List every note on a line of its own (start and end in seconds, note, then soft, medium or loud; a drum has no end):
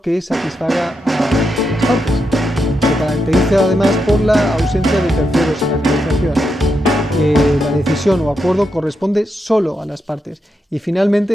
0.31 snare medium
0.68 snare medium
1.07 snare medium
1.19 snare medium
1.31 1.51 A1 medium
1.31 1.46 A3 loud
1.31 1.46 C#4 medium
1.31 1.46 E4 medium
1.31 1.46 A4 loud
1.31 kick loud
1.31 snare medium
1.31 crash medium
1.56 1.71 A3 medium
1.56 1.71 C#4 medium
1.56 1.71 E4 medium
1.56 1.71 A4 loud
1.56 closed hi-hat medium
1.70 1.99 A1 medium
1.81 1.96 A3 medium
1.81 1.95 C#4 medium
1.81 1.96 C#4 medium
1.81 1.96 E4 medium
1.81 1.97 E4 medium
1.81 1.96 A4 medium
1.81 1.97 B4 medium
1.81 1.96 C#5 medium
1.81 snare loud
1.81 closed hi-hat medium
2.07 2.27 B1 medium
2.07 2.22 A3 medium
2.07 2.22 C#4 medium
2.07 2.22 E4 medium
2.07 2.22 A4 medium
2.07 kick medium
2.07 closed hi-hat medium
2.31 2.62 A1 medium
2.31 2.47 A3 medium
2.31 2.47 C#4 medium
2.31 2.47 E4 medium
2.31 2.46 A4 medium
2.31 snare loud
2.31 closed hi-hat medium
2.56 2.72 A3 medium
2.56 2.72 C#4 medium
2.56 2.72 E4 medium
2.56 2.72 A4 medium
2.56 kick medium
2.56 closed hi-hat medium
2.69 2.80 C#2 medium
2.81 3.02 B1 medium
2.81 2.97 A3 loud
2.81 2.97 C#4 medium
2.81 2.97 C#4 loud
2.81 2.97 E4 medium
2.81 2.97 A4 loud
2.81 2.97 C#5 medium
2.81 snare loud
2.81 closed hi-hat loud
3.07 3.27 A#1 medium
3.07 3.23 A3 medium
3.07 3.22 C#4 medium
3.07 3.23 E4 medium
3.07 3.23 A4 medium
3.07 closed hi-hat medium
3.33 3.53 A1 medium
3.33 3.48 A3 loud
3.33 3.48 C#4 medium
3.33 3.48 E4 medium
3.33 3.48 A4 loud
3.33 kick loud
3.33 snare loud
3.33 closed hi-hat medium
3.58 3.73 A3 loud
3.58 3.73 C#4 medium
3.58 3.73 E4 medium
3.58 3.73 A4 loud
3.58 closed hi-hat medium
3.71 4.01 A1 medium
3.83 3.98 A3 medium
3.83 3.97 C#4 medium
3.83 3.98 C#4 medium
3.83 3.98 E4 medium
3.83 3.98 A4 medium
3.83 3.98 C#5 medium
3.83 snare loud
3.83 closed hi-hat medium
4.09 4.29 B1 medium
4.09 4.24 A3 medium
4.09 4.24 C#4 medium
4.09 4.24 E4 medium
4.09 4.24 F#4 medium
4.09 kick medium
4.09 closed hi-hat medium
4.33 4.64 A1 medium
4.33 4.49 A3 medium
4.33 4.49 C#4 medium
4.33 4.49 E4 medium
4.33 4.49 G#4 medium
4.33 snare loud
4.33 closed hi-hat medium
4.58 4.84 F#5 medium
4.58 kick medium
4.58 closed hi-hat medium
4.72 4.82 C#2 medium
4.84 5.04 D#2 medium
4.84 4.98 C#4 medium
4.84 4.98 E4 medium
4.84 4.99 A4 medium
4.84 4.99 C#5 medium
4.84 5.33 E5 medium
4.84 snare loud
4.84 closed hi-hat loud
5.09 5.49 D2 medium
5.09 5.51 A3 medium
5.09 5.51 D4 medium
5.09 5.51 F#4 medium
5.09 5.51 A4 medium
5.09 kick medium
5.09 closed hi-hat medium
5.33 snare loud
5.33 closed hi-hat medium
5.59 5.75 A3 loud
5.59 5.75 D4 medium
5.59 5.75 F#4 medium
5.59 5.75 A4 loud
5.59 closed hi-hat medium
5.74 6.03 D2 medium
5.84 6.00 A3 medium
5.84 5.99 D4 medium
5.84 6.00 D4 medium
5.84 5.99 F#4 medium
5.84 6.00 F#4 medium
5.84 6.00 G#4 medium
5.84 6.00 A4 medium
5.84 5.99 D5 medium
5.84 snare loud
5.84 closed hi-hat medium
6.10 6.40 D2 medium
6.10 6.25 A3 medium
6.10 6.25 D4 medium
6.10 6.25 F#4 medium
6.10 6.25 A4 medium
6.10 kick medium
6.10 closed hi-hat medium
6.35 6.50 A3 medium
6.35 6.50 D4 medium
6.35 6.50 F#4 medium
6.35 6.50 A4 medium
6.35 snare loud
6.35 closed hi-hat medium
6.60 6.71 E2 medium
6.60 6.75 A3 medium
6.60 6.75 D4 medium
6.60 6.75 F#4 medium
6.60 6.75 A4 medium
6.60 kick medium
6.60 closed hi-hat medium
6.74 6.83 D2 medium
6.85 7.05 G#1 medium
6.85 7.00 A3 loud
6.85 6.99 D4 medium
6.85 7.00 D4 medium
6.85 7.00 F#4 loud
6.85 7.00 F#4 medium
6.85 7.00 G#4 loud
6.85 7.00 A4 medium
6.85 7.01 D5 medium
6.85 snare loud
6.85 closed hi-hat loud
7.10 7.30 G1 medium
7.10 7.24 A3 medium
7.10 7.25 D4 medium
7.10 7.25 F#4 medium
7.10 7.25 B4 medium
7.10 closed hi-hat medium
7.35 7.56 F#1 loud
7.35 7.50 A3 loud
7.35 7.50 C#4 medium
7.35 7.50 F#4 medium
7.35 7.50 A4 loud
7.35 kick loud
7.35 snare loud
7.35 closed hi-hat medium
7.60 7.75 A3 loud
7.60 7.75 C#4 loud
7.60 7.75 F#4 medium
7.60 7.75 G#4 loud
7.60 closed hi-hat medium
7.74 8.04 F#1 medium
7.86 8.00 A3 medium
7.86 8.00 C#4 medium
7.86 8.00 F#4 medium
7.86 8.01 A4 medium
7.86 8.01 C#5 medium
7.86 snare loud
7.86 closed hi-hat medium
8.11 8.32 G#1 medium
8.11 8.25 A3 medium
8.11 8.25 C#4 medium
8.11 8.25 F#4 medium
8.11 8.25 A4 medium
8.11 kick medium
8.11 closed hi-hat medium
8.36 8.66 F#1 medium
8.36 8.51 A3 medium
8.36 8.51 C#4 medium
8.36 8.51 F#4 medium
8.36 8.51 G#4 medium
8.36 snare loud
8.36 closed hi-hat medium
8.50 snare soft
8.61 8.76 A3 medium
8.61 8.76 C#4 medium
8.61 8.76 F#4 medium
8.61 8.86 A4 medium
8.61 8.76 A4 medium
8.61 kick medium
8.61 closed hi-hat medium
8.74 8.84 A1 medium
8.86 9.01 A3 loud
8.86 9.00 C#4 medium
8.86 9.01 C#4 loud
8.86 9.00 F#4 medium
8.86 9.01 F#4 loud
8.86 9.00 A4 medium
8.86 8.99 B4 medium
8.86 9.01 B4 loud
8.86 9.01 C#5 medium
8.86 snare medium
8.86 closed hi-hat loud
9.00 9.11 C#5 medium
9.11 9.31 G1 medium
9.11 9.26 A3 medium
9.11 9.26 C#4 medium
9.11 9.26 F#4 medium
9.11 9.24 A4 medium
9.11 9.26 A4 medium
9.11 closed hi-hat medium
9.24 9.48 F#4 medium